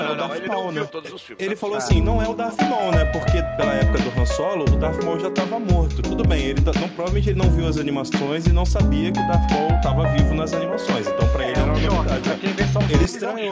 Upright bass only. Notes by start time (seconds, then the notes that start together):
1.91 F#1
2.94 E1
4.67 D#2
5.70 C#2
6.05 G#1
7.08 C2
7.43 C#2
8.46 B1
8.80 A#1
9.84 C2
10.19 D#2
11.56 G#1
12.60 C2
12.94 C#2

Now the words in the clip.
é não, o não, Darth ele Maul, não viu né? todos os filmes. Ele Tá falou assim: "Não é o Darth Maul, né? Porque pela época do Han Solo, o Darth Maul já tava morto. Tudo bem, ele não provavelmente ele não viu as animações e não sabia que o Darth Maul tava vivo nas animações. Então, pra É, ele é era um uma choque. novidade. Pra ó. quem vê só os Ele é um estranhou.